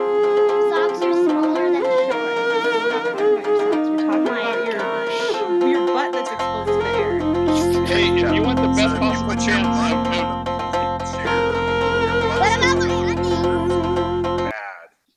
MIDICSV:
0, 0, Header, 1, 4, 480
1, 0, Start_track
1, 0, Tempo, 539568
1, 1863, Time_signature, 4, 2, 24, 8
1, 12907, End_track
2, 0, Start_track
2, 0, Title_t, "Horsehead fiddle"
2, 0, Program_c, 0, 110
2, 0, Note_on_c, 0, 68, 98
2, 889, Note_off_c, 0, 68, 0
2, 894, Note_on_c, 0, 65, 97
2, 1127, Note_on_c, 0, 63, 88
2, 1140, Note_off_c, 0, 65, 0
2, 1366, Note_on_c, 0, 65, 91
2, 1379, Note_off_c, 0, 63, 0
2, 1621, Note_on_c, 0, 72, 96
2, 1634, Note_off_c, 0, 65, 0
2, 1874, Note_on_c, 0, 70, 113
2, 1887, Note_off_c, 0, 72, 0
2, 2814, Note_off_c, 0, 70, 0
2, 2819, Note_on_c, 0, 68, 96
2, 3043, Note_off_c, 0, 68, 0
2, 3079, Note_on_c, 0, 68, 91
2, 3307, Note_on_c, 0, 63, 87
2, 3320, Note_off_c, 0, 68, 0
2, 3791, Note_on_c, 0, 70, 90
2, 3804, Note_off_c, 0, 63, 0
2, 4251, Note_off_c, 0, 70, 0
2, 4256, Note_on_c, 0, 70, 82
2, 4732, Note_on_c, 0, 65, 87
2, 4746, Note_off_c, 0, 70, 0
2, 5456, Note_off_c, 0, 65, 0
2, 5923, Note_on_c, 0, 68, 93
2, 6048, Note_on_c, 0, 70, 91
2, 6062, Note_off_c, 0, 68, 0
2, 6217, Note_on_c, 0, 68, 82
2, 6230, Note_off_c, 0, 70, 0
2, 6315, Note_on_c, 0, 65, 76
2, 6328, Note_off_c, 0, 68, 0
2, 6412, Note_off_c, 0, 65, 0
2, 6417, Note_on_c, 0, 63, 81
2, 6518, Note_on_c, 0, 65, 82
2, 6532, Note_off_c, 0, 63, 0
2, 6642, Note_on_c, 0, 63, 91
2, 6655, Note_off_c, 0, 65, 0
2, 6771, Note_on_c, 0, 65, 80
2, 6784, Note_off_c, 0, 63, 0
2, 7004, Note_off_c, 0, 65, 0
2, 7009, Note_on_c, 0, 65, 87
2, 7374, Note_on_c, 0, 63, 76
2, 7387, Note_off_c, 0, 65, 0
2, 7507, Note_on_c, 0, 60, 74
2, 7521, Note_off_c, 0, 63, 0
2, 7986, Note_off_c, 0, 60, 0
2, 7996, Note_on_c, 0, 58, 86
2, 9424, Note_off_c, 0, 58, 0
2, 10015, Note_on_c, 0, 70, 97
2, 10244, Note_off_c, 0, 70, 0
2, 10258, Note_on_c, 0, 70, 109
2, 11231, Note_on_c, 0, 65, 77
2, 11244, Note_off_c, 0, 70, 0
2, 12892, Note_off_c, 0, 65, 0
2, 12907, End_track
3, 0, Start_track
3, 0, Title_t, "Pipa"
3, 0, Program_c, 1, 105
3, 0, Note_on_c, 1, 53, 90
3, 0, Note_on_c, 1, 60, 96
3, 145, Note_off_c, 1, 53, 0
3, 145, Note_off_c, 1, 60, 0
3, 207, Note_on_c, 1, 53, 67
3, 213, Note_on_c, 1, 60, 76
3, 294, Note_off_c, 1, 53, 0
3, 295, Note_off_c, 1, 60, 0
3, 326, Note_on_c, 1, 53, 58
3, 329, Note_on_c, 1, 60, 68
3, 412, Note_off_c, 1, 53, 0
3, 413, Note_off_c, 1, 60, 0
3, 433, Note_on_c, 1, 53, 84
3, 437, Note_on_c, 1, 60, 94
3, 621, Note_off_c, 1, 53, 0
3, 623, Note_off_c, 1, 60, 0
3, 674, Note_on_c, 1, 53, 75
3, 681, Note_on_c, 1, 60, 76
3, 766, Note_off_c, 1, 53, 0
3, 768, Note_off_c, 1, 60, 0
3, 790, Note_on_c, 1, 53, 65
3, 792, Note_on_c, 1, 60, 68
3, 884, Note_off_c, 1, 53, 0
3, 884, Note_off_c, 1, 60, 0
3, 902, Note_on_c, 1, 53, 78
3, 907, Note_on_c, 1, 60, 96
3, 1095, Note_off_c, 1, 53, 0
3, 1096, Note_off_c, 1, 60, 0
3, 1148, Note_on_c, 1, 53, 79
3, 1155, Note_on_c, 1, 60, 83
3, 1242, Note_off_c, 1, 53, 0
3, 1244, Note_off_c, 1, 60, 0
3, 1274, Note_on_c, 1, 53, 73
3, 1277, Note_on_c, 1, 60, 76
3, 1365, Note_off_c, 1, 60, 0
3, 1366, Note_off_c, 1, 53, 0
3, 1382, Note_on_c, 1, 53, 80
3, 1387, Note_on_c, 1, 60, 95
3, 1575, Note_off_c, 1, 53, 0
3, 1577, Note_off_c, 1, 60, 0
3, 1640, Note_on_c, 1, 53, 73
3, 1646, Note_on_c, 1, 60, 81
3, 1727, Note_off_c, 1, 53, 0
3, 1730, Note_off_c, 1, 60, 0
3, 1761, Note_on_c, 1, 53, 75
3, 1763, Note_on_c, 1, 60, 80
3, 1848, Note_off_c, 1, 53, 0
3, 1848, Note_off_c, 1, 60, 0
3, 1879, Note_on_c, 1, 51, 94
3, 1883, Note_on_c, 1, 58, 96
3, 2063, Note_off_c, 1, 51, 0
3, 2064, Note_off_c, 1, 58, 0
3, 2101, Note_on_c, 1, 51, 63
3, 2106, Note_on_c, 1, 58, 72
3, 2197, Note_off_c, 1, 51, 0
3, 2200, Note_off_c, 1, 58, 0
3, 2224, Note_on_c, 1, 51, 62
3, 2227, Note_on_c, 1, 58, 73
3, 2319, Note_off_c, 1, 51, 0
3, 2319, Note_off_c, 1, 58, 0
3, 2350, Note_on_c, 1, 51, 87
3, 2353, Note_on_c, 1, 58, 89
3, 2537, Note_off_c, 1, 51, 0
3, 2538, Note_off_c, 1, 58, 0
3, 2583, Note_on_c, 1, 51, 72
3, 2588, Note_on_c, 1, 58, 82
3, 2678, Note_off_c, 1, 51, 0
3, 2680, Note_off_c, 1, 58, 0
3, 2715, Note_on_c, 1, 51, 67
3, 2718, Note_on_c, 1, 58, 75
3, 2804, Note_off_c, 1, 51, 0
3, 2804, Note_off_c, 1, 58, 0
3, 2829, Note_on_c, 1, 51, 85
3, 2833, Note_on_c, 1, 58, 91
3, 3017, Note_off_c, 1, 51, 0
3, 3018, Note_off_c, 1, 58, 0
3, 3060, Note_on_c, 1, 51, 70
3, 3065, Note_on_c, 1, 58, 76
3, 3156, Note_off_c, 1, 51, 0
3, 3158, Note_off_c, 1, 58, 0
3, 3194, Note_on_c, 1, 51, 75
3, 3197, Note_on_c, 1, 58, 81
3, 3283, Note_off_c, 1, 51, 0
3, 3283, Note_off_c, 1, 58, 0
3, 3311, Note_on_c, 1, 51, 81
3, 3317, Note_on_c, 1, 58, 101
3, 3498, Note_off_c, 1, 51, 0
3, 3499, Note_off_c, 1, 58, 0
3, 3541, Note_on_c, 1, 58, 78
3, 3546, Note_on_c, 1, 51, 69
3, 3636, Note_off_c, 1, 58, 0
3, 3639, Note_off_c, 1, 51, 0
3, 3668, Note_on_c, 1, 51, 69
3, 3669, Note_on_c, 1, 58, 75
3, 3759, Note_off_c, 1, 58, 0
3, 3760, Note_off_c, 1, 51, 0
3, 3790, Note_on_c, 1, 48, 86
3, 3792, Note_on_c, 1, 55, 95
3, 3976, Note_off_c, 1, 55, 0
3, 3977, Note_off_c, 1, 48, 0
3, 4029, Note_on_c, 1, 48, 66
3, 4031, Note_on_c, 1, 55, 70
3, 4120, Note_off_c, 1, 48, 0
3, 4120, Note_off_c, 1, 55, 0
3, 4144, Note_on_c, 1, 55, 61
3, 4147, Note_on_c, 1, 48, 58
3, 4237, Note_off_c, 1, 55, 0
3, 4239, Note_off_c, 1, 48, 0
3, 4262, Note_on_c, 1, 48, 89
3, 4266, Note_on_c, 1, 55, 86
3, 4452, Note_off_c, 1, 48, 0
3, 4454, Note_off_c, 1, 55, 0
3, 4505, Note_on_c, 1, 55, 65
3, 4510, Note_on_c, 1, 48, 62
3, 4598, Note_off_c, 1, 55, 0
3, 4600, Note_off_c, 1, 48, 0
3, 4620, Note_on_c, 1, 48, 61
3, 4624, Note_on_c, 1, 55, 73
3, 4715, Note_off_c, 1, 48, 0
3, 4717, Note_off_c, 1, 55, 0
3, 4748, Note_on_c, 1, 53, 76
3, 4750, Note_on_c, 1, 60, 87
3, 4936, Note_off_c, 1, 53, 0
3, 4936, Note_off_c, 1, 60, 0
3, 4990, Note_on_c, 1, 53, 72
3, 4992, Note_on_c, 1, 60, 76
3, 5080, Note_off_c, 1, 60, 0
3, 5081, Note_off_c, 1, 53, 0
3, 5109, Note_on_c, 1, 53, 71
3, 5113, Note_on_c, 1, 60, 78
3, 5200, Note_off_c, 1, 53, 0
3, 5201, Note_off_c, 1, 60, 0
3, 5223, Note_on_c, 1, 60, 89
3, 5227, Note_on_c, 1, 53, 85
3, 5413, Note_off_c, 1, 60, 0
3, 5415, Note_off_c, 1, 53, 0
3, 5453, Note_on_c, 1, 60, 87
3, 5455, Note_on_c, 1, 53, 73
3, 5552, Note_off_c, 1, 60, 0
3, 5553, Note_off_c, 1, 53, 0
3, 5570, Note_on_c, 1, 53, 78
3, 5574, Note_on_c, 1, 60, 83
3, 5671, Note_off_c, 1, 53, 0
3, 5671, Note_off_c, 1, 60, 0
3, 5686, Note_on_c, 1, 53, 90
3, 5690, Note_on_c, 1, 60, 109
3, 5885, Note_off_c, 1, 53, 0
3, 5886, Note_off_c, 1, 60, 0
3, 5937, Note_on_c, 1, 53, 65
3, 5940, Note_on_c, 1, 60, 69
3, 6034, Note_off_c, 1, 53, 0
3, 6034, Note_off_c, 1, 60, 0
3, 6055, Note_on_c, 1, 60, 63
3, 6056, Note_on_c, 1, 53, 58
3, 6152, Note_off_c, 1, 60, 0
3, 6154, Note_off_c, 1, 53, 0
3, 6167, Note_on_c, 1, 53, 76
3, 6172, Note_on_c, 1, 60, 83
3, 6366, Note_off_c, 1, 53, 0
3, 6367, Note_off_c, 1, 60, 0
3, 6406, Note_on_c, 1, 53, 55
3, 6410, Note_on_c, 1, 60, 66
3, 6509, Note_off_c, 1, 53, 0
3, 6510, Note_off_c, 1, 60, 0
3, 6533, Note_on_c, 1, 53, 62
3, 6538, Note_on_c, 1, 60, 68
3, 6633, Note_off_c, 1, 53, 0
3, 6635, Note_off_c, 1, 60, 0
3, 6653, Note_on_c, 1, 53, 83
3, 6656, Note_on_c, 1, 60, 82
3, 6849, Note_off_c, 1, 53, 0
3, 6850, Note_off_c, 1, 60, 0
3, 6887, Note_on_c, 1, 53, 63
3, 6892, Note_on_c, 1, 60, 71
3, 6990, Note_off_c, 1, 53, 0
3, 6991, Note_off_c, 1, 60, 0
3, 7016, Note_on_c, 1, 53, 65
3, 7023, Note_on_c, 1, 60, 72
3, 7115, Note_off_c, 1, 53, 0
3, 7117, Note_off_c, 1, 60, 0
3, 7139, Note_on_c, 1, 53, 80
3, 7141, Note_on_c, 1, 60, 82
3, 7333, Note_off_c, 1, 53, 0
3, 7333, Note_off_c, 1, 60, 0
3, 7376, Note_on_c, 1, 53, 70
3, 7381, Note_on_c, 1, 60, 75
3, 7475, Note_off_c, 1, 53, 0
3, 7478, Note_off_c, 1, 60, 0
3, 7505, Note_on_c, 1, 60, 69
3, 7510, Note_on_c, 1, 53, 68
3, 7600, Note_off_c, 1, 60, 0
3, 7602, Note_off_c, 1, 53, 0
3, 7624, Note_on_c, 1, 53, 90
3, 7624, Note_on_c, 1, 60, 96
3, 7815, Note_off_c, 1, 53, 0
3, 7815, Note_off_c, 1, 60, 0
3, 7851, Note_on_c, 1, 60, 66
3, 7855, Note_on_c, 1, 53, 65
3, 7952, Note_off_c, 1, 53, 0
3, 7953, Note_off_c, 1, 60, 0
3, 7962, Note_on_c, 1, 53, 61
3, 7965, Note_on_c, 1, 60, 64
3, 8069, Note_off_c, 1, 53, 0
3, 8069, Note_off_c, 1, 60, 0
3, 8091, Note_on_c, 1, 53, 82
3, 8096, Note_on_c, 1, 60, 82
3, 8290, Note_off_c, 1, 53, 0
3, 8291, Note_off_c, 1, 60, 0
3, 8335, Note_on_c, 1, 53, 59
3, 8341, Note_on_c, 1, 60, 62
3, 8435, Note_off_c, 1, 53, 0
3, 8439, Note_off_c, 1, 60, 0
3, 8456, Note_on_c, 1, 53, 63
3, 8460, Note_on_c, 1, 60, 70
3, 8557, Note_off_c, 1, 53, 0
3, 8557, Note_off_c, 1, 60, 0
3, 8575, Note_on_c, 1, 53, 95
3, 8575, Note_on_c, 1, 60, 101
3, 8772, Note_off_c, 1, 53, 0
3, 8772, Note_off_c, 1, 60, 0
3, 8816, Note_on_c, 1, 53, 84
3, 8819, Note_on_c, 1, 60, 92
3, 8917, Note_off_c, 1, 53, 0
3, 8917, Note_off_c, 1, 60, 0
3, 8937, Note_on_c, 1, 53, 85
3, 8941, Note_on_c, 1, 60, 92
3, 9038, Note_off_c, 1, 53, 0
3, 9038, Note_off_c, 1, 60, 0
3, 9059, Note_on_c, 1, 53, 92
3, 9063, Note_on_c, 1, 60, 101
3, 9255, Note_off_c, 1, 53, 0
3, 9257, Note_off_c, 1, 60, 0
3, 9305, Note_on_c, 1, 53, 85
3, 9307, Note_on_c, 1, 60, 85
3, 9402, Note_off_c, 1, 53, 0
3, 9402, Note_off_c, 1, 60, 0
3, 9422, Note_on_c, 1, 53, 80
3, 9424, Note_on_c, 1, 60, 87
3, 9521, Note_off_c, 1, 53, 0
3, 9521, Note_off_c, 1, 60, 0
3, 9547, Note_on_c, 1, 53, 114
3, 9553, Note_on_c, 1, 60, 123
3, 9740, Note_off_c, 1, 53, 0
3, 9741, Note_off_c, 1, 60, 0
3, 9781, Note_on_c, 1, 53, 73
3, 9785, Note_on_c, 1, 60, 85
3, 9881, Note_off_c, 1, 53, 0
3, 9882, Note_off_c, 1, 60, 0
3, 9902, Note_on_c, 1, 53, 64
3, 9902, Note_on_c, 1, 60, 66
3, 10000, Note_off_c, 1, 60, 0
3, 10002, Note_off_c, 1, 53, 0
3, 10024, Note_on_c, 1, 53, 86
3, 10027, Note_on_c, 1, 60, 83
3, 10219, Note_off_c, 1, 53, 0
3, 10219, Note_off_c, 1, 60, 0
3, 10270, Note_on_c, 1, 53, 65
3, 10274, Note_on_c, 1, 60, 67
3, 10366, Note_off_c, 1, 53, 0
3, 10367, Note_off_c, 1, 60, 0
3, 10387, Note_on_c, 1, 53, 66
3, 10388, Note_on_c, 1, 60, 70
3, 10483, Note_off_c, 1, 60, 0
3, 10484, Note_off_c, 1, 53, 0
3, 10506, Note_on_c, 1, 60, 84
3, 10511, Note_on_c, 1, 53, 76
3, 10700, Note_off_c, 1, 60, 0
3, 10702, Note_off_c, 1, 53, 0
3, 10740, Note_on_c, 1, 53, 74
3, 10749, Note_on_c, 1, 60, 75
3, 10841, Note_off_c, 1, 53, 0
3, 10846, Note_off_c, 1, 60, 0
3, 10863, Note_on_c, 1, 60, 90
3, 10868, Note_on_c, 1, 53, 75
3, 10963, Note_off_c, 1, 60, 0
3, 10965, Note_off_c, 1, 53, 0
3, 10995, Note_on_c, 1, 53, 92
3, 10999, Note_on_c, 1, 60, 101
3, 11185, Note_off_c, 1, 53, 0
3, 11186, Note_off_c, 1, 60, 0
3, 11226, Note_on_c, 1, 53, 62
3, 11232, Note_on_c, 1, 60, 79
3, 11324, Note_off_c, 1, 53, 0
3, 11326, Note_off_c, 1, 60, 0
3, 11352, Note_on_c, 1, 53, 69
3, 11355, Note_on_c, 1, 60, 74
3, 11448, Note_off_c, 1, 53, 0
3, 11448, Note_off_c, 1, 60, 0
3, 11466, Note_on_c, 1, 53, 84
3, 11471, Note_on_c, 1, 60, 94
3, 11660, Note_off_c, 1, 53, 0
3, 11663, Note_off_c, 1, 60, 0
3, 11713, Note_on_c, 1, 53, 64
3, 11716, Note_on_c, 1, 60, 68
3, 11808, Note_off_c, 1, 53, 0
3, 11809, Note_off_c, 1, 60, 0
3, 11837, Note_on_c, 1, 53, 65
3, 11841, Note_on_c, 1, 60, 77
3, 11930, Note_off_c, 1, 60, 0
3, 11931, Note_off_c, 1, 53, 0
3, 11952, Note_on_c, 1, 53, 94
3, 11952, Note_on_c, 1, 60, 93
3, 12143, Note_off_c, 1, 60, 0
3, 12144, Note_off_c, 1, 53, 0
3, 12183, Note_on_c, 1, 53, 69
3, 12188, Note_on_c, 1, 60, 79
3, 12283, Note_off_c, 1, 53, 0
3, 12285, Note_off_c, 1, 60, 0
3, 12308, Note_on_c, 1, 53, 70
3, 12308, Note_on_c, 1, 60, 79
3, 12405, Note_off_c, 1, 53, 0
3, 12405, Note_off_c, 1, 60, 0
3, 12420, Note_on_c, 1, 53, 91
3, 12425, Note_on_c, 1, 60, 103
3, 12617, Note_off_c, 1, 53, 0
3, 12620, Note_off_c, 1, 60, 0
3, 12666, Note_on_c, 1, 53, 77
3, 12673, Note_on_c, 1, 60, 89
3, 12765, Note_off_c, 1, 53, 0
3, 12767, Note_off_c, 1, 60, 0
3, 12791, Note_on_c, 1, 53, 77
3, 12795, Note_on_c, 1, 60, 89
3, 12887, Note_off_c, 1, 53, 0
3, 12888, Note_off_c, 1, 60, 0
3, 12907, End_track
4, 0, Start_track
4, 0, Title_t, "Double bass"
4, 0, Program_c, 2, 43
4, 5681, Note_on_c, 2, 29, 62
4, 9521, Note_off_c, 2, 29, 0
4, 9526, Note_on_c, 2, 29, 62
4, 12907, Note_off_c, 2, 29, 0
4, 12907, End_track
0, 0, End_of_file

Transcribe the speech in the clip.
What? Socks are smaller than shorts. No, we're not talking about your socks. We're Oh talking my about your gosh. your butt that's exposed to the air. Hey, if Yeah. you want the best if you possible chance of, on of the cold chair, your butt What sits on about the my cold it's going to be bad.